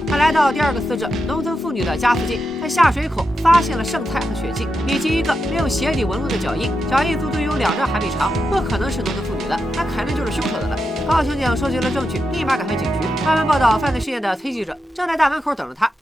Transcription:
Already playing: G#3 A3 E4 F#4
0.08 E1 G#3 B3 C#4 F#4 G#4, kick, snare, crash
0.61 E1 G#3 E4, kick, snare
1.11 E1 B3 F#4, kick, snare
1.80 E1 B3 F#4, kick, snare
2.14 E1 B3 F#4, kick, snare, crash
2.84 A1 E3 A3 C#4 F#4, kick, closed hi-hat
3.02 closed hi-hat
3.18 kick, closed hi-hat
3.38 closed hi-hat
3.51 F#3 A3 C#4 E4 A4, snare, closed hi-hat
3.73 closed hi-hat
3.88 G#1, closed hi-hat
4.06 G#1, closed hi-hat
4.21 A1, closed hi-hat
4.56 kick, closed hi-hat
4.74 C#2, snare, closed hi-hat
4.89 A1 A3 F#4, snare, closed hi-hat
5.09 A1 C#4 A4, kick, closed hi-hat
5.25 open hi-hat
5.43 G1 E4 C#5, snare, closed hi-hat
5.59 G#1 F#3 G#3 B3 D#4 E4 F#4 G#4, kick, closed hi-hat
5.78 closed hi-hat
5.94 kick, closed hi-hat
6.13 closed hi-hat
6.30 snare, closed hi-hat
6.49 closed hi-hat
6.63 F#1 F#3 B3 D#4 E4 G#4, kick, closed hi-hat
6.81 F#1, closed hi-hat
6.98 G#1, closed hi-hat
7.33 kick, closed hi-hat
7.51 B1, snare, closed hi-hat
7.65 D#4 G#4, snare, closed hi-hat
7.85 C#2 C#4 F#4, closed hi-hat
8.01 F1, open hi-hat
8.20 B3 E4, snare, closed hi-hat
8.35 F#1 F#3 A3 B3 E4 G#4, kick, closed hi-hat
8.54 closed hi-hat
8.70 kick, closed hi-hat
8.89 closed hi-hat
9.06 snare, closed hi-hat
9.25 closed hi-hat
9.40 E1, closed hi-hat
9.58 E1, closed hi-hat
9.74 F#1, closed hi-hat
10.09 kick, closed hi-hat
10.27 A1, snare, closed hi-hat
10.42 F#1 F#4 D#5, snare, closed hi-hat
10.61 F#1, kick, closed hi-hat
10.77 G#4 E5, open hi-hat
10.96 D#1 D#4 B4, snare, closed hi-hat
11.11 E1 G#3 D#4 F#4, kick, closed hi-hat
11.30 closed hi-hat
11.45 E3 G#3 B3 D#4 F#4, kick, closed hi-hat
11.65 closed hi-hat
11.82 snare, closed hi-hat
12.00 closed hi-hat
12.16 E1, kick, closed hi-hat
12.34 E1, closed hi-hat
12.50 closed hi-hat
12.68 F#1 G#3 C#4, closed hi-hat
12.85 A1 G#3 D#4, kick, closed hi-hat
13.02 B1 B3 E4, snare, closed hi-hat
13.17 G#1 F#4, snare, closed hi-hat
13.21 C#4
13.37 D#4 G#4, closed hi-hat
13.53 G#1, closed hi-hat, mid tom
13.71 closed hi-hat, floor tom
13.86 A1 E3 A3 C#4 F#4, kick, closed hi-hat

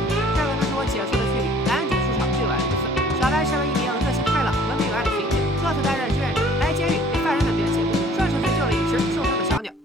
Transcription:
Already playing: A3 C#4 E4 F#4 C#5
0.08 A1 E3 A3 C#4 E4 F#4 A4 C#5, crash
0.34 A3 C#4 E4 F#4 C#5, kick, crash
0.38 E4
0.60 A2 E3 A3 C#4 E4 F#4 A4 C#5, snare, crash
0.87 E4 F#4 C#5, kick, crash
1.13 C2 C3 E3 G3 C4 E4 G4 C5, kick, crash
1.39 E4 G4 C5, crash
1.64 E3 G3 C4 E4 G4 C5, snare, crash
1.68 C5
1.91 C2 G3 C4 E4 F#4, kick, crash
2.17 C2 E3 G3 C4 E4 C5, snare
2.33 snare
2.43 G3 C4 E4 G4 C5
2.59 snare
2.70 C3 E3 G3 C4 E4 G4 C5, mid tom
2.96 E4 F#4 G4 C5, floor tom
3.10 floor tom
3.21 D2 D3 E3 A3 D4 E4 F#4 A4 D5, kick, crash
3.48 A3 D4 F#4 D5, crash
3.74 D3 A3 D4 E4 F#4 A4 D5, snare, crash
4.00 A#1 A3 D4 F#4, kick, crash
4.26 A1 A2 E3 A3 C#4 E4 F#4 A4 C#5, crash
4.52 A3 C#4 E4 F#4 C#5, kick, crash
4.56 E4
4.78 A2 E3 A3 C#4 E4 F#4 B4 C#5, snare, crash
5.05 E4 F#4 G4 C#5, kick, crash
5.30 G1 G2 D3 E3 G3 B3 D4 E4 G4 B4, kick, crash
5.57 B3 D4 E4 G4, crash
5.82 G3 B3 D4 E4 G4 B4, snare, crash
5.86 D4 G4
6.10 G1 G3 B3 D4 G4, kick, crash
6.34 G1 G3 B3 D4 E4 G4 B4, crash
6.61 G3 B3 D4 E4 G4, kick, crash
6.65 B3
6.87 G2 D3 G3 B3 D4 E4 G4 B4, snare, crash
6.91 D4 G4
7.14 D4 E4 G4, kick, crash
7.19 B3
7.39 A1 A2 E3 A3 C#4 E4 F#4 A4 C#5, kick, crash
7.66 E4 F#4 C#5, crash
7.92 E3 A3 C#4 E4 F#4 A4, snare, crash
7.96 F#4 C#5
8.18 A1 A3 C#4 E4, kick, crash
8.44 A1 E3 A3 C#4 E4 F#4 A4, crash
8.71 A3 C#4 E4 F#4 C#5, kick, crash
8.75 E4
8.97 A2 E3 A3 C#4 E4 F#4 A4, snare, crash
9.01 C#5
9.24 E4 F#4 C#5, kick, crash
9.49 C2 C3 E3 G3 C4 D4 E4 G4 C5, kick, crash
9.53 G4

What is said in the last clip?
这可能是我解说的剧里男主出场最晚的一次。小白身为一名热心开朗、文明有爱的巡警，这次担任志愿者来监狱给犯人们表演节目，顺手就救了一只受伤的小鸟。